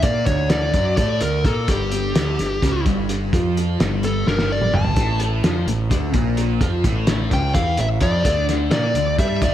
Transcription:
0.02 0.25 A#2 medium
0.02 0.26 A#3 medium
0.02 0.27 A#4 loud
0.02 0.25 D5 loud
0.02 kick loud
0.02 closed hi-hat medium
0.26 0.71 D2 loud
0.26 0.73 D3 medium
0.26 0.73 D4 medium
0.26 0.49 C#5 medium
0.26 kick loud
0.26 closed hi-hat medium
0.50 0.96 D5 medium
0.50 snare loud
0.50 closed hi-hat loud
0.74 0.96 F#2 medium
0.74 0.97 F#3 medium
0.74 0.98 F#4 loud
0.74 kick loud
0.74 closed hi-hat medium
0.97 1.20 A2 loud
0.97 1.21 A3 medium
0.97 1.21 A4 loud
0.97 1.19 D5 medium
0.97 kick loud
0.97 closed hi-hat medium
1.21 1.43 D2 medium
1.21 1.40 D3 medium
1.21 1.43 A#4 medium
1.21 closed hi-hat medium
1.44 1.67 A#2 loud
1.44 1.68 A#3 medium
1.44 1.70 A4 medium
1.44 1.68 A#4 medium
1.44 kick loud
1.44 closed hi-hat medium
1.68 2.12 G1 medium
1.68 2.15 G2 loud
1.68 2.15 G3 loud
1.68 2.83 G4 medium
1.68 kick loud
1.68 closed hi-hat loud
1.92 closed hi-hat medium
2.15 2.37 D2 medium
2.15 2.38 D3 medium
2.15 2.38 D4 loud
2.15 snare loud
2.15 closed hi-hat loud
2.39 2.61 G1 medium
2.39 2.58 G2 medium
2.39 snare soft
2.39 closed hi-hat medium
2.62 2.84 C#2 medium
2.62 2.85 C#3 medium
2.62 2.85 C#4 loud
2.62 kick loud
2.62 snare soft
2.62 closed hi-hat loud
2.86 3.29 G1 medium
2.86 3.32 G2 medium
2.86 3.32 G3 medium
2.86 kick loud
2.86 closed hi-hat medium
3.09 closed hi-hat medium
3.33 3.76 F2 medium
3.33 3.79 F3 loud
3.33 3.79 F4 loud
3.33 kick loud
3.33 closed hi-hat medium
3.57 closed hi-hat medium
3.80 4.23 G1 medium
3.80 4.25 G2 medium
3.80 4.26 G3 loud
3.80 snare loud
3.80 closed hi-hat medium
4.03 4.26 A4 medium
4.03 closed hi-hat medium
4.26 4.70 G1 medium
4.26 4.71 G2 medium
4.26 4.72 G3 loud
4.26 4.49 A#4 medium
4.26 snare medium
4.39 snare medium
4.52 4.75 D5 medium
4.62 mid tom medium
4.73 4.95 G1 medium
4.73 4.96 G2 medium
4.73 4.96 G3 medium
4.73 5.18 A5 medium
4.73 mid tom loud
4.85 floor tom medium
4.96 5.40 A1 medium
4.96 5.43 A2 medium
4.96 5.43 A3 loud
4.96 kick loud
4.96 closed hi-hat medium
5.20 closed hi-hat medium
5.43 5.65 F2 medium
5.43 5.67 F3 medium
5.43 5.67 F4 medium
5.43 snare loud
5.43 closed hi-hat medium
5.66 5.88 A1 medium
5.66 5.86 A2 medium
5.66 closed hi-hat medium
5.90 6.13 D2 medium
5.90 6.14 D3 medium
5.90 6.15 D4 loud
5.90 kick loud
5.90 closed hi-hat loud
6.14 6.58 A#1 loud
6.14 6.60 A#2 medium
6.14 6.61 A#3 medium
6.14 kick loud
6.14 closed hi-hat medium
6.37 closed hi-hat medium
6.61 6.83 F2 medium
6.61 6.84 F3 loud
6.61 6.84 F4 loud
6.61 kick loud
6.61 closed hi-hat medium
6.84 7.28 A1 medium
6.84 7.31 A2 medium
6.84 7.31 A3 medium
6.84 kick loud
6.84 closed hi-hat medium
7.07 snare loud
7.07 closed hi-hat loud
7.31 7.53 C#2 medium
7.31 7.54 C#3 medium
7.31 7.54 C#4 loud
7.31 7.54 G5 loud
7.31 kick loud
7.31 closed hi-hat medium
7.55 7.76 E2 medium
7.55 7.78 E3 loud
7.55 7.78 E4 loud
7.55 7.79 F5 medium
7.55 kick loud
7.55 closed hi-hat medium
7.77 8.00 A1 medium
7.77 7.97 A2 medium
7.77 7.86 E5 medium
7.77 closed hi-hat medium
8.01 8.23 F2 loud
8.01 8.24 F3 medium
8.01 8.25 F4 loud
8.01 8.45 D5 medium
8.01 kick loud
8.01 closed hi-hat medium
8.25 8.68 D2 loud
8.25 8.71 D3 medium
8.25 8.71 D4 loud
8.25 kick loud
8.25 closed hi-hat medium
8.49 snare soft
8.49 closed hi-hat medium
8.71 8.93 A#2 medium
8.71 8.95 A#3 loud
8.71 8.95 A#4 loud
8.71 9.15 D5 medium
8.71 snare loud
8.71 closed hi-hat medium
8.95 9.17 D2 medium
8.95 9.14 D3 medium
8.95 closed hi-hat medium
9.18 9.40 G2 medium
9.18 9.41 G3 medium
9.18 9.41 G4 loud
9.18 9.41 E5 loud
9.18 kick loud
9.18 closed hi-hat medium
9.42 9.53 D#2 loud
9.42 9.53 D#3 loud
9.42 9.53 D#4 loud
9.42 9.53 D5 medium
9.42 kick loud
9.42 closed hi-hat medium

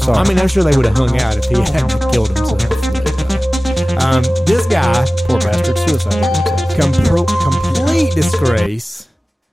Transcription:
0.00 3.74 C2 medium
0.00 0.08 C3 medium
0.00 8.66 C5 medium
0.00 shaker soft
0.13 0.20 C3 medium
0.13 shaker soft
0.25 0.29 C3 medium
0.25 shaker medium
0.37 0.43 G3 loud
0.37 shaker soft
0.49 shaker soft
0.61 shaker soft
0.72 0.78 C3 medium
0.72 shaker medium
0.84 cross-stick medium
0.84 shaker soft
0.95 1.02 C4 medium
0.95 shaker soft
1.07 1.20 C3 medium
1.07 shaker soft
1.18 1.22 D#3 medium
1.18 shaker medium
1.31 shaker soft
1.43 shaker soft
1.54 1.67 G3 medium
1.54 shaker soft
1.65 1.72 C3 loud
1.65 shaker medium
1.77 1.87 C3 loud
1.77 shaker soft
1.89 1.95 C4 medium
1.89 shaker soft
2.01 2.14 C4 medium
2.01 shaker soft
2.12 2.16 D#3 medium
2.12 shaker medium
2.25 shaker soft
2.36 2.49 D#4 medium
2.36 shaker soft
2.48 2.54 G3 medium
2.48 shaker soft
2.59 2.66 A#2 medium
2.59 shaker medium
2.71 cross-stick medium
2.71 shaker soft
2.83 2.89 C4 medium
2.83 shaker soft
2.94 2.98 C4 medium
2.94 shaker soft
3.06 3.10 D#3 medium
3.06 cross-stick medium
3.06 shaker medium
3.18 3.22 D#3 medium
3.18 shaker soft
3.29 3.36 G3 loud
3.29 shaker soft
3.42 shaker soft
3.53 3.57 C4 loud
3.53 shaker medium
3.65 3.71 C4 loud
3.65 shaker soft
3.76 8.66 F2 medium
3.76 3.83 F3 medium
3.76 shaker soft
3.88 3.95 F3 medium
3.88 shaker soft
4.00 4.04 F3 medium
4.00 shaker medium
4.12 4.18 C4 loud
4.12 shaker soft
4.24 shaker soft
4.36 shaker soft
4.47 4.53 F3 medium
4.47 shaker medium
4.59 cross-stick medium
4.59 shaker soft
4.70 4.77 F4 medium
4.70 shaker soft
4.82 4.95 F3 medium
4.82 shaker soft
4.93 4.97 G#3 medium
4.93 shaker medium
5.06 shaker soft
5.18 shaker soft
5.29 5.42 C4 medium
5.29 shaker soft
5.40 5.47 F3 loud
5.40 shaker medium
5.52 5.62 F3 loud
5.52 shaker soft
5.64 5.70 F4 medium
5.64 shaker soft
5.76 5.89 F4 medium
5.76 shaker soft
5.87 5.91 G#3 medium
5.87 shaker medium
6.00 shaker soft
6.10 6.24 G#3 medium
6.10 shaker soft
6.23 6.29 C4 medium
6.23 6.69 G5 medium
6.23 shaker soft
6.34 6.41 D#3 medium
6.34 shaker medium
6.46 cross-stick medium
6.46 shaker soft
6.58 6.64 F4 medium
6.58 shaker soft
6.69 6.73 F4 medium
6.69 shaker soft
6.81 6.87 F3 loud
6.81 shaker medium
6.93 7.06 C4 medium
6.93 shaker soft
7.04 7.11 G#3 loud
7.04 shaker soft
7.17 shaker soft
7.28 7.34 G#3 loud
7.28 7.75 C6 medium
7.28 shaker medium
7.40 7.44 F3 medium
7.40 shaker soft
7.51 7.58 F3 medium
7.51 shaker soft
7.63 7.69 F3 medium
7.63 shaker soft
7.75 7.79 F3 medium
7.75 shaker medium
7.87 7.93 C4 loud
7.87 shaker soft
7.99 shaker soft
8.11 shaker soft
8.22 8.28 F3 loud
8.22 shaker medium
8.33 cross-stick medium
8.33 shaker soft
8.45 8.52 F4 medium
8.45 shaker soft
8.57 8.66 F3 medium
8.57 shaker soft

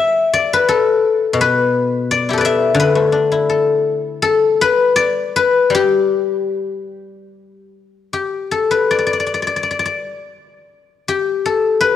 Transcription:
0.00 0.54 G4 medium
0.00 0.53 B4 loud
0.00 0.33 D5 loud
0.00 1.65 E5 loud
0.00 1.13 G5 loud
0.34 2.11 D5 medium
0.53 1.40 B4 medium
0.69 2.33 A4 medium
1.33 2.77 B2 medium
1.41 2.37 B4 loud
2.11 2.40 D5 medium
2.29 3.31 E4 soft
2.29 4.66 G4 soft
2.33 3.49 A4 medium
2.38 2.80 B4 medium
2.38 2.79 D5 medium
2.45 4.17 E5 loud
2.74 4.96 D3 medium
2.80 3.13 B4 medium
2.95 4.42 A3 soft
3.12 4.60 D4 medium
3.12 4.64 D5 medium
3.32 4.79 E4 medium
3.50 4.21 A4 medium
4.22 6.42 A4 loud
4.61 5.36 B4 loud
4.96 6.80 D5 loud
5.36 7.40 B4 loud
5.70 8.09 G3 medium
5.75 8.10 G4 medium
8.13 10.48 G4 medium
8.51 10.71 A4 medium
8.71 10.75 B4 medium
8.91 8.98 D5 medium
8.98 9.06 D5 soft
9.06 9.13 D5 medium
9.13 9.19 D5 soft
9.20 9.26 D5 soft
9.26 9.34 D5 soft
9.34 9.42 D5 soft
9.42 9.47 D5 soft
9.47 9.56 D5 soft
9.56 9.63 D5 soft
9.63 9.70 D5 soft
9.71 9.79 D5 soft
9.79 9.85 D5 medium
9.85 11.70 D5 soft
11.08 11.96 G4 medium
11.46 11.96 A4 medium
11.81 11.96 B4 medium

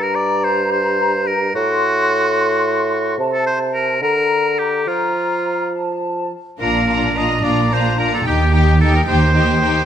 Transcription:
0.00 1.50 G2 soft
0.00 0.17 A#4 soft
0.00 1.50 A#5 soft
0.15 0.46 D5 soft
0.44 0.71 C5 soft
0.72 1.29 C5 medium
1.27 1.54 A#4 soft
1.54 3.16 A2 soft
1.54 3.16 F#4 medium
1.54 3.15 C6 soft
3.18 3.97 C3 soft
3.18 3.97 A5 soft
3.33 3.45 A4 soft
3.46 3.59 C5 medium
3.74 4.01 A#4 soft
4.01 4.85 D3 soft
4.01 4.60 A#4 medium
4.01 4.85 A#5 soft
4.59 4.89 G4 soft
4.86 6.29 F3 soft
4.86 5.74 F4 soft
4.86 5.71 A#5 soft
5.73 6.30 A5 soft
6.60 7.35 A#1 soft
6.60 7.35 A#2 soft
6.60 6.88 D4 soft
6.60 6.87 F4 soft
6.60 7.19 A#4 soft
6.60 6.88 A#5 soft
6.88 7.16 D4 soft
6.88 7.15 F4 soft
6.88 7.16 A#5 soft
7.16 7.43 D4 soft
7.16 7.43 F4 soft
7.16 7.45 D#5 soft
7.16 7.43 A#5 soft
7.44 8.17 A#1 soft
7.44 8.17 A#2 soft
7.44 7.70 D4 soft
7.44 7.70 F4 soft
7.44 7.75 D5 soft
7.44 7.70 A#5 soft
7.71 7.98 D4 soft
7.71 7.97 F4 soft
7.71 7.98 C5 soft
7.71 7.98 A#5 soft
7.99 8.26 D4 soft
7.99 8.26 F4 soft
7.99 8.13 A#4 soft
7.99 8.26 A#5 soft
8.14 8.26 A4 soft
8.25 8.99 D#2 soft
8.25 8.53 D#4 soft
8.25 8.52 G4 soft
8.25 8.54 G4 soft
8.25 8.52 G5 soft
8.53 8.80 D#4 soft
8.53 8.80 G4 soft
8.53 8.80 G5 soft
8.81 9.07 D#4 soft
8.81 9.07 G4 soft
8.81 8.94 A4 soft
8.81 9.06 G5 soft
8.96 9.02 A#4 soft
9.08 9.81 D#2 soft
9.08 9.34 D#4 soft
9.08 9.34 G4 soft
9.08 9.85 C5 medium
9.08 9.34 G5 soft
9.35 9.61 D#4 soft
9.35 9.61 G4 soft
9.35 9.61 G5 soft
9.62 9.85 D#4 soft
9.62 9.85 G4 soft
9.62 9.85 G5 soft

